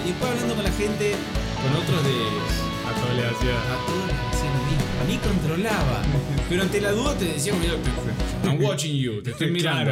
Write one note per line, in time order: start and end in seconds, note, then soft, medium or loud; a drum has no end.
0.00 0.16 D2 medium
0.00 0.63 D3 loud
0.00 0.65 A3 loud
0.00 0.65 D4 medium
0.00 0.16 E4 medium
0.00 1.33 E4 medium
0.00 0.16 F#4 medium
0.00 0.66 F#4 loud
0.00 1.33 F#4 medium
0.00 0.16 G#4 medium
0.00 1.33 D5 medium
0.20 0.39 A2 medium
0.20 0.39 E4 medium
0.20 0.39 F#4 medium
0.20 0.39 D5 medium
0.20 snare loud
0.20 open hi-hat medium
0.42 0.62 D2 medium
0.42 1.10 D3 medium
0.42 1.11 A3 medium
0.42 1.10 D4 medium
0.42 0.61 E4 loud
0.42 0.61 F#4 loud
0.42 0.61 D5 loud
0.42 open hi-hat medium
0.64 0.85 D2 loud
0.64 1.33 D3 medium
0.64 1.33 A3 medium
0.64 1.34 D4 medium
0.64 0.84 E4 medium
0.64 0.84 F#4 medium
0.64 1.34 F#4 medium
0.64 0.84 D5 medium
0.64 kick loud
0.64 open hi-hat medium
0.88 1.07 D2 medium
0.88 1.07 E4 medium
0.88 1.07 F#4 medium
0.88 1.07 D5 medium
0.88 open hi-hat medium
1.11 1.30 D2 medium
1.11 1.33 D3 medium
1.11 1.34 A3 medium
1.11 1.34 D4 medium
1.11 1.30 E4 medium
1.11 1.30 F#4 medium
1.11 1.30 D5 medium
1.11 snare loud
1.11 open hi-hat medium
1.33 1.53 A1 medium
1.33 2.24 A2 loud
1.33 2.24 E3 medium
1.33 2.25 A3 loud
1.33 2.25 C#4 medium
1.33 3.38 E4 medium
1.33 1.71 E4 loud
1.33 2.24 E4 medium
1.33 1.72 A4 medium
1.33 3.38 A4 medium
1.33 3.38 C#5 medium
1.33 1.72 C#5 loud
1.33 kick loud
1.33 crash medium
1.57 1.75 A1 medium
1.57 1.79 A3 medium
1.57 1.79 A4 medium
1.71 snare soft
1.80 1.98 A1 medium
1.80 2.34 C#4 medium
1.80 1.98 E4 medium
1.80 1.99 A4 medium
1.80 1.99 C#5 medium
1.80 2.38 C#5 loud
1.80 open hi-hat medium
2.02 2.21 A1 medium
2.02 2.70 A2 medium
2.02 2.71 E3 medium
2.02 2.71 A3 medium
2.02 2.21 E4 medium
2.02 2.21 A4 medium
2.02 2.22 C#5 medium
2.02 snare loud
2.02 open hi-hat medium
2.25 2.44 A1 medium
2.25 3.17 A2 medium
2.25 3.17 E3 medium
2.25 3.17 A3 medium
2.25 3.16 C#4 medium
2.25 3.16 E4 medium
2.25 2.44 E4 medium
2.25 2.44 A4 medium
2.25 2.45 C#5 loud
2.25 open hi-hat medium
2.38 2.48 B3 medium
2.38 2.49 B4 loud
2.49 2.67 E2 loud
2.49 2.81 C#4 medium
2.49 2.67 E4 medium
2.49 2.67 A4 medium
2.49 2.67 C#5 medium
2.49 2.82 C#5 loud
2.49 kick loud
2.49 open hi-hat medium
2.71 2.90 A1 medium
2.71 3.17 A2 medium
2.71 3.17 E3 medium
2.71 3.16 A3 medium
2.71 2.90 E4 medium
2.71 2.90 A4 medium
2.71 2.90 C#5 medium
2.71 open hi-hat medium
2.84 3.16 A3 medium
2.84 3.16 A4 medium
2.94 3.13 A1 medium
2.94 3.13 E4 medium
2.94 3.13 A4 medium
2.94 3.13 C#5 medium
2.94 snare loud
2.94 open hi-hat medium
3.17 3.36 A2 medium
3.17 4.74 B3 medium
3.17 3.36 E4 loud
3.17 3.36 A4 medium
3.17 4.74 B4 medium
3.17 3.36 C#5 loud
3.17 open hi-hat medium
3.40 3.59 B1 medium
3.40 4.30 B2 medium
3.40 4.30 D#3 medium
3.40 4.31 F#3 medium
3.40 4.31 B3 medium
3.40 5.21 D#4 medium
3.40 3.59 D#4 medium
3.40 4.32 D#4 loud
3.40 3.59 F#4 medium
3.40 5.21 F#4 medium
3.40 5.21 B4 medium
3.40 3.59 B4 loud
3.40 kick loud
3.40 open hi-hat medium
3.54 snare soft
3.64 3.82 B1 medium
3.64 3.82 D#4 medium
3.64 3.82 F#4 medium
3.64 3.82 B4 medium
3.64 open hi-hat medium
3.87 4.05 F#2 medium
3.87 4.05 D#4 medium
3.87 4.05 F#4 medium
3.87 4.05 B4 medium
3.87 snare loud
3.87 open hi-hat medium
4.09 4.28 B1 medium
4.09 4.77 B2 medium
4.09 4.77 F#3 medium
4.09 4.76 B3 medium
4.09 4.27 D#4 loud
4.09 4.27 F#4 loud
4.09 4.27 B4 loud
4.09 kick medium
4.09 open hi-hat medium
4.31 4.51 B1 medium
4.31 5.22 B2 medium
4.31 5.22 D#3 medium
4.31 5.23 F#3 medium
4.31 5.23 B3 medium
4.31 4.50 D#4 medium
4.31 5.23 D#4 medium
4.31 4.50 F#4 medium
4.31 4.50 B4 loud
4.31 kick loud
4.31 open hi-hat medium
4.54 4.74 B1 medium
4.54 4.73 D#4 medium
4.54 4.73 F#4 medium
4.54 4.73 C#5 medium
4.54 open hi-hat medium
4.77 5.14 B1 medium
4.77 5.22 B2 medium
4.77 5.23 F#3 medium
4.77 5.23 B3 medium
4.77 4.96 D#4 medium
4.77 4.96 F#4 medium
4.77 4.96 B4 medium
4.77 snare loud
4.77 open hi-hat medium
5.00 5.19 D#4 loud
5.00 5.18 F#4 loud
5.00 5.19 B4 loud
5.00 open hi-hat medium
5.23 5.35 B1 medium
5.23 5.34 B2 medium
5.23 5.34 F#3 medium
5.23 5.41 D#4 loud
5.23 8.47 D#4 medium
5.23 5.41 F#4 loud
5.23 8.47 F#4 medium
5.23 5.41 B4 loud
5.23 8.47 B4 medium
5.23 kick medium
5.23 open hi-hat medium
5.35 5.46 B1 medium
5.35 5.45 B2 medium
5.35 5.46 F#3 medium
5.45 5.64 D#4 medium
5.45 5.64 F#4 medium
5.45 5.64 B4 medium
5.45 muted distorted electric guitar stroke medium
5.45 muted picked electric bass stroke soft
5.69 5.80 F2 medium
5.69 5.80 F3 medium
5.69 5.80 C4 medium
5.69 5.87 D#4 medium
5.69 5.87 F#4 medium
5.69 5.87 G#4 medium
5.69 snare loud
5.69 open hi-hat medium
5.80 5.91 B1 medium
5.80 5.91 B2 medium
5.80 5.92 F#3 medium
5.80 kick loud
5.91 6.02 B1 medium
5.91 6.02 B2 medium
5.91 6.03 F#3 medium
5.91 6.10 D#4 medium
5.91 6.10 F#4 medium
5.91 6.10 B4 loud
6.03 6.14 E2 medium
6.03 6.14 E3 medium
6.03 6.14 B3 medium
6.03 kick loud
6.14 6.36 B1 medium
6.14 6.33 B2 medium
6.14 6.33 F#3 medium
6.14 6.32 D#4 loud
6.14 6.32 F#4 loud
6.14 6.33 B4 loud
6.14 open hi-hat medium
6.38 6.48 F#2 medium
6.38 6.48 F#3 medium
6.38 6.49 C#4 medium
6.38 6.56 D#4 medium
6.38 6.56 F#4 medium
6.38 6.56 B4 medium
6.38 kick loud
6.49 6.70 B1 medium
6.49 6.67 B2 medium
6.49 6.67 F#3 medium
6.60 6.79 D#4 medium
6.60 6.79 F#4 medium
6.60 6.79 B4 medium
6.60 snare loud
6.60 open hi-hat medium
6.71 6.82 B1 medium
6.71 6.82 B2 medium
6.71 6.82 F#3 medium
6.83 7.04 B1 medium
6.83 7.01 B2 medium
6.83 7.01 F#3 medium
6.83 7.02 D#4 medium
6.83 7.02 F#4 medium
6.83 7.02 B4 loud
7.05 7.17 B1 medium
7.05 7.16 B2 medium
7.05 7.16 F#3 medium
7.05 7.24 D#4 loud
7.05 7.24 F#4 loud
7.05 7.24 B4 loud
7.05 kick loud
7.05 open hi-hat medium
7.17 7.28 B1 medium
7.17 7.27 B2 medium
7.17 7.29 F#3 medium
7.29 7.47 D#4 medium
7.29 7.47 F#4 medium
7.29 7.47 B4 medium
7.29 muted distorted electric guitar stroke medium
7.51 7.62 F2 medium
7.51 7.62 F3 medium
7.51 7.62 C4 loud
7.51 7.70 D#4 medium
7.51 7.70 F#4 medium
7.51 7.70 B4 medium
7.51 snare loud
7.51 open hi-hat medium
7.62 7.73 B1 medium
7.62 7.73 B2 medium
7.62 7.73 F#3 loud
7.62 kick loud
7.74 7.85 B1 medium
7.74 7.85 B2 medium
7.74 7.86 F#3 medium
7.74 7.93 D#4 medium
7.74 7.93 F#4 medium
7.74 7.93 A4 medium
7.85 7.96 E2 medium
7.85 7.96 E3 medium
7.85 7.97 B3 loud
7.85 kick medium
7.97 8.18 B1 medium
7.97 8.15 B2 medium
7.97 8.15 F#3 medium
7.97 8.15 D#4 loud
7.97 8.15 F#4 medium
7.97 8.15 B4 loud
7.97 open hi-hat medium
8.19 8.31 F#2 loud
8.19 8.31 F#3 medium
8.19 8.31 C#4 medium
8.19 8.38 D#4 medium
8.19 8.38 F#4 medium
8.19 8.38 B4 medium
8.19 kick loud
8.31 8.47 B1 medium
8.31 8.47 B2 medium
8.31 8.47 F#3 medium
8.43 8.47 D#4 medium
8.43 8.47 F#4 medium
8.43 8.47 B4 medium
8.43 open hi-hat medium